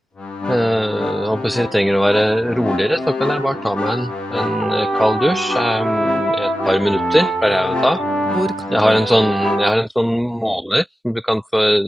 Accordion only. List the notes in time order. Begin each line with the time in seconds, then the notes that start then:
0.13 G2
0.41 G3 B3 D4
0.71 G2
0.97 G3 B3 D4
1.26 C3
1.53 G3 C4 E4
1.81 G2
2.09 G3 C4 E4
2.37 F2
2.63 A3 C4 F4
2.92 C3
3.18 A3 C4 F4
3.48 G2
3.75 B3 D4 G4
4.04 G2
4.33 B3 D4 G4
4.62 G2
4.91 B3 D4 G4
5.21 G2
5.48 B3 D4 G4
5.77 C3
6.04 G3 C4 E4
6.32 G2
6.60 G3 C4 E4
6.88 F2
7.14 A3 C4 F4
7.43 C3
7.71 A3 C4 F4
7.98 G2
8.25 G3 B3 D4
8.54 G2
8.83 G3 B3 D4
9.12 G2
9.40 G3 B3 E4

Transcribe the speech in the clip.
jeg trenger å være roligere, så kan jeg bare ta meg en, en kald dusj et par minutter, pleier jeg å ta. Jeg har en sånn, jeg har en sånn måler som du kan få,